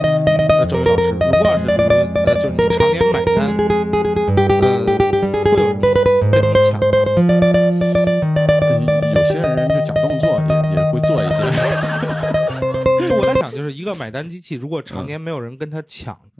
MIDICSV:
0, 0, Header, 1, 2, 480
1, 0, Start_track
1, 0, Tempo, 917431
1, 329, Time_signature, 4, 2, 24, 8
1, 2240, Tempo, 961538
1, 3200, Tempo, 1008403
1, 4160, Tempo, 1065719
1, 5600, Tempo, 1023891
1, 6534, End_track
2, 0, Start_track
2, 0, Title_t, "Nylon-string guitar"
2, 0, Program_c, 0, 24
2, 0, Note_on_c, 0, 48, 68
2, 0, Note_on_c, 0, 51, 67
2, 21, Note_on_c, 0, 75, 117
2, 83, Note_off_c, 0, 75, 0
2, 141, Note_on_c, 0, 75, 105
2, 198, Note_off_c, 0, 75, 0
2, 204, Note_on_c, 0, 75, 101
2, 253, Note_off_c, 0, 75, 0
2, 259, Note_on_c, 0, 75, 111
2, 305, Note_off_c, 0, 48, 0
2, 324, Note_off_c, 0, 75, 0
2, 330, Note_off_c, 0, 51, 0
2, 331, Note_on_c, 0, 41, 76
2, 389, Note_on_c, 0, 70, 81
2, 444, Note_off_c, 0, 70, 0
2, 450, Note_on_c, 0, 70, 99
2, 506, Note_off_c, 0, 70, 0
2, 513, Note_on_c, 0, 70, 104
2, 571, Note_off_c, 0, 70, 0
2, 633, Note_on_c, 0, 75, 93
2, 691, Note_off_c, 0, 75, 0
2, 696, Note_on_c, 0, 75, 106
2, 751, Note_off_c, 0, 75, 0
2, 757, Note_on_c, 0, 75, 115
2, 813, Note_off_c, 0, 75, 0
2, 821, Note_on_c, 0, 56, 67
2, 881, Note_on_c, 0, 74, 100
2, 930, Note_off_c, 0, 74, 0
2, 936, Note_on_c, 0, 74, 103
2, 990, Note_off_c, 0, 74, 0
2, 996, Note_on_c, 0, 74, 114
2, 1051, Note_off_c, 0, 74, 0
2, 1128, Note_on_c, 0, 74, 106
2, 1177, Note_off_c, 0, 74, 0
2, 1189, Note_on_c, 0, 74, 100
2, 1226, Note_off_c, 0, 74, 0
2, 1232, Note_on_c, 0, 74, 105
2, 1265, Note_off_c, 0, 41, 0
2, 1288, Note_off_c, 0, 74, 0
2, 1296, Note_on_c, 0, 41, 79
2, 1354, Note_on_c, 0, 70, 105
2, 1408, Note_off_c, 0, 70, 0
2, 1414, Note_on_c, 0, 70, 115
2, 1460, Note_off_c, 0, 70, 0
2, 1466, Note_on_c, 0, 70, 126
2, 1524, Note_off_c, 0, 70, 0
2, 1528, Note_off_c, 0, 56, 0
2, 1573, Note_on_c, 0, 70, 106
2, 1637, Note_off_c, 0, 70, 0
2, 1643, Note_on_c, 0, 70, 122
2, 1702, Note_off_c, 0, 70, 0
2, 1710, Note_on_c, 0, 70, 118
2, 1761, Note_on_c, 0, 56, 70
2, 1765, Note_off_c, 0, 70, 0
2, 1823, Note_on_c, 0, 68, 79
2, 1871, Note_off_c, 0, 68, 0
2, 1877, Note_on_c, 0, 68, 93
2, 1929, Note_off_c, 0, 68, 0
2, 1935, Note_on_c, 0, 68, 94
2, 1998, Note_off_c, 0, 68, 0
2, 2058, Note_on_c, 0, 68, 88
2, 2111, Note_off_c, 0, 68, 0
2, 2117, Note_on_c, 0, 68, 89
2, 2173, Note_off_c, 0, 68, 0
2, 2179, Note_on_c, 0, 68, 91
2, 2225, Note_off_c, 0, 41, 0
2, 2237, Note_on_c, 0, 43, 82
2, 2240, Note_off_c, 0, 56, 0
2, 2240, Note_off_c, 0, 68, 0
2, 2286, Note_on_c, 0, 67, 99
2, 2341, Note_off_c, 0, 67, 0
2, 2347, Note_on_c, 0, 67, 110
2, 2406, Note_off_c, 0, 67, 0
2, 2412, Note_on_c, 0, 67, 109
2, 2473, Note_off_c, 0, 67, 0
2, 2537, Note_on_c, 0, 67, 103
2, 2592, Note_off_c, 0, 67, 0
2, 2598, Note_on_c, 0, 67, 116
2, 2656, Note_off_c, 0, 67, 0
2, 2664, Note_on_c, 0, 67, 116
2, 2712, Note_on_c, 0, 55, 66
2, 2719, Note_off_c, 0, 67, 0
2, 2767, Note_on_c, 0, 68, 91
2, 2820, Note_off_c, 0, 68, 0
2, 2826, Note_on_c, 0, 68, 100
2, 2880, Note_off_c, 0, 68, 0
2, 2886, Note_on_c, 0, 68, 97
2, 2951, Note_off_c, 0, 68, 0
2, 3014, Note_on_c, 0, 71, 102
2, 3070, Note_off_c, 0, 71, 0
2, 3076, Note_on_c, 0, 71, 98
2, 3121, Note_off_c, 0, 71, 0
2, 3127, Note_on_c, 0, 71, 100
2, 3178, Note_off_c, 0, 43, 0
2, 3194, Note_off_c, 0, 71, 0
2, 3198, Note_off_c, 0, 55, 0
2, 3205, Note_on_c, 0, 44, 90
2, 3260, Note_on_c, 0, 72, 100
2, 3302, Note_off_c, 0, 72, 0
2, 3308, Note_on_c, 0, 72, 100
2, 3359, Note_off_c, 0, 72, 0
2, 3364, Note_on_c, 0, 72, 119
2, 3428, Note_off_c, 0, 72, 0
2, 3492, Note_on_c, 0, 72, 88
2, 3539, Note_off_c, 0, 72, 0
2, 3545, Note_on_c, 0, 72, 104
2, 3603, Note_off_c, 0, 72, 0
2, 3609, Note_on_c, 0, 72, 102
2, 3658, Note_off_c, 0, 44, 0
2, 3658, Note_on_c, 0, 53, 76
2, 3669, Note_off_c, 0, 72, 0
2, 3717, Note_on_c, 0, 74, 96
2, 3773, Note_off_c, 0, 74, 0
2, 3779, Note_on_c, 0, 74, 93
2, 3832, Note_off_c, 0, 74, 0
2, 3837, Note_on_c, 0, 74, 104
2, 3904, Note_off_c, 0, 74, 0
2, 3966, Note_on_c, 0, 74, 93
2, 4026, Note_off_c, 0, 74, 0
2, 4031, Note_on_c, 0, 74, 89
2, 4082, Note_off_c, 0, 74, 0
2, 4088, Note_on_c, 0, 74, 98
2, 4139, Note_off_c, 0, 53, 0
2, 4155, Note_off_c, 0, 74, 0
2, 4160, Note_on_c, 0, 51, 70
2, 4224, Note_on_c, 0, 74, 94
2, 4274, Note_off_c, 0, 74, 0
2, 4280, Note_on_c, 0, 74, 104
2, 4333, Note_off_c, 0, 74, 0
2, 4339, Note_on_c, 0, 74, 110
2, 4401, Note_off_c, 0, 74, 0
2, 4457, Note_on_c, 0, 74, 94
2, 4517, Note_off_c, 0, 74, 0
2, 4522, Note_on_c, 0, 74, 100
2, 4577, Note_off_c, 0, 74, 0
2, 4582, Note_on_c, 0, 74, 116
2, 4644, Note_off_c, 0, 74, 0
2, 4645, Note_on_c, 0, 67, 57
2, 4708, Note_on_c, 0, 75, 64
2, 4764, Note_off_c, 0, 75, 0
2, 4770, Note_on_c, 0, 75, 75
2, 4819, Note_off_c, 0, 75, 0
2, 4825, Note_on_c, 0, 75, 75
2, 4885, Note_off_c, 0, 75, 0
2, 4943, Note_on_c, 0, 75, 68
2, 5001, Note_off_c, 0, 75, 0
2, 5006, Note_on_c, 0, 75, 68
2, 5061, Note_off_c, 0, 75, 0
2, 5066, Note_on_c, 0, 75, 77
2, 5108, Note_off_c, 0, 51, 0
2, 5126, Note_off_c, 0, 75, 0
2, 5131, Note_on_c, 0, 51, 60
2, 5186, Note_on_c, 0, 75, 66
2, 5242, Note_off_c, 0, 75, 0
2, 5248, Note_on_c, 0, 75, 69
2, 5303, Note_off_c, 0, 75, 0
2, 5309, Note_on_c, 0, 75, 76
2, 5363, Note_off_c, 0, 67, 0
2, 5366, Note_off_c, 0, 75, 0
2, 5427, Note_on_c, 0, 75, 63
2, 5484, Note_off_c, 0, 75, 0
2, 5492, Note_on_c, 0, 75, 72
2, 5545, Note_off_c, 0, 75, 0
2, 5550, Note_on_c, 0, 75, 75
2, 5604, Note_off_c, 0, 75, 0
2, 5607, Note_on_c, 0, 67, 52
2, 5673, Note_on_c, 0, 75, 67
2, 5729, Note_off_c, 0, 75, 0
2, 5735, Note_on_c, 0, 75, 72
2, 5788, Note_off_c, 0, 75, 0
2, 5793, Note_on_c, 0, 75, 72
2, 5852, Note_off_c, 0, 75, 0
2, 5916, Note_on_c, 0, 75, 67
2, 5974, Note_off_c, 0, 75, 0
2, 5981, Note_on_c, 0, 75, 68
2, 6028, Note_off_c, 0, 75, 0
2, 6034, Note_on_c, 0, 75, 71
2, 6076, Note_off_c, 0, 51, 0
2, 6092, Note_off_c, 0, 75, 0
2, 6095, Note_off_c, 0, 67, 0
2, 6105, Note_on_c, 0, 48, 59
2, 6164, Note_on_c, 0, 72, 73
2, 6216, Note_off_c, 0, 72, 0
2, 6221, Note_on_c, 0, 72, 77
2, 6269, Note_off_c, 0, 72, 0
2, 6275, Note_on_c, 0, 72, 83
2, 6330, Note_off_c, 0, 72, 0
2, 6390, Note_on_c, 0, 72, 76
2, 6443, Note_off_c, 0, 72, 0
2, 6449, Note_on_c, 0, 72, 88
2, 6502, Note_off_c, 0, 72, 0
2, 6507, Note_on_c, 0, 72, 90
2, 6534, Note_off_c, 0, 48, 0
2, 6534, Note_off_c, 0, 72, 0
2, 6534, End_track
0, 0, End_of_file